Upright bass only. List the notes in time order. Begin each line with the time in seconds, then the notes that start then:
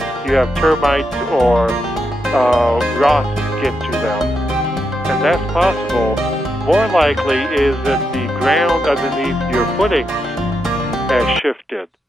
0.28 F1
0.84 A#1
1.12 D2
1.40 C2
1.68 A#1
1.96 G#1
2.52 D#2
3.09 G#1
3.64 D#2
4.21 C2
4.76 G1
5.33 G#1
5.89 C2
6.45 G#1
7.01 D#2
7.57 C2
8.13 G1
8.69 A#1
9.25 F1
9.81 A#1
10.37 G#1
10.65 A#1
10.93 C2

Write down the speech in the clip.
you have termites or uh, rot get to them, and that's possible. More likely is that the ground underneath your footings has shifted,